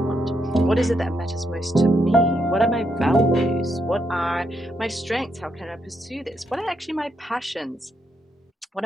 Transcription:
0.00 0.51 F2 medium
0.00 0.57 C3 soft
0.00 0.50 G#3 soft
0.00 0.56 C4 medium
0.55 2.98 F2 soft
1.75 3.11 F3 soft
1.75 3.10 G#3 soft
1.75 3.12 C4 soft
2.14 2.59 F5 medium
2.60 3.09 F5 soft
3.00 6.29 F2 soft
3.06 6.35 C3 soft
3.12 6.41 G#3 soft
3.12 6.43 F5 soft
3.19 6.48 C4 soft
3.25 6.54 F4 soft
3.31 6.61 C5 soft

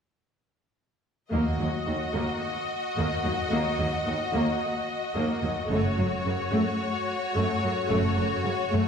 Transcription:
1.31 1.40 D#2 soft
1.31 1.58 D#2 soft
1.31 1.57 A#3 soft
1.31 5.66 F#4 soft
1.31 5.66 D#5 soft
1.60 1.68 D#2 soft
1.60 1.68 F#3 soft
1.87 1.95 D#2 soft
1.87 1.95 D#3 soft
2.14 2.22 D#2 soft
2.14 2.40 A#3 soft
2.97 3.05 D#2 soft
2.97 3.22 A#3 soft
3.24 3.33 D#2 soft
3.24 3.32 F#3 soft
3.51 3.77 D#2 soft
3.51 3.60 D#2 soft
3.51 3.77 A#3 soft
3.78 3.86 D#2 soft
3.78 3.88 F#3 soft
4.06 4.14 D#2 soft
4.06 4.15 D#3 soft
4.33 4.41 D#2 soft
4.33 4.59 A#3 soft
5.15 5.23 D#2 soft
5.15 5.41 A#3 soft
5.43 5.51 D#2 soft
5.43 5.51 F#3 soft
5.70 5.96 F#1 medium
5.70 5.78 F#2 soft
5.70 5.96 A3 medium
5.70 8.87 F#4 soft
5.70 8.87 C#5 soft
5.98 6.06 F#2 soft
5.98 6.06 F#3 soft
6.25 6.33 F#2 soft
6.25 6.33 C#3 soft
6.52 6.60 F#2 medium
6.52 6.78 A3 soft
7.34 7.43 F#2 medium
7.34 7.60 A3 soft
7.62 7.71 F#2 soft
7.62 7.70 F#3 soft
7.89 8.16 F#1 medium
7.89 7.99 F#2 medium
7.89 8.15 A3 medium
8.16 8.26 F#2 soft
8.16 8.24 F#3 soft
8.44 8.54 F#2 soft
8.44 8.52 C#3 soft
8.71 8.81 F#2 medium
8.71 8.87 A3 medium

